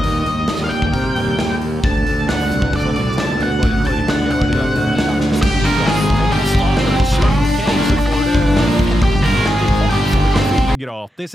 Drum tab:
CC |----------------|----------------|----------------|x---------------|
HH |o-o-o-o-o-o-o-o-|o-o-o-o-o-o-o-o-|o-o-o-o-o-o-o---|--o-o-o-o-o-o-o-|
SD |----o-------o---|----o-------o---|----o-------o-oo|----o-------o---|
BD |-------oo-------|o------oo-------|o------oo-------|o-----o---o---o-|

CC |----------------|----------------|
HH |o-o-o-o-o-o-o-o-|o-o-o-o-o-o-o-o-|
SD |----o-----o-o---|----o-------o---|
BD |o-----o---o---o-|o-----o---o---o-|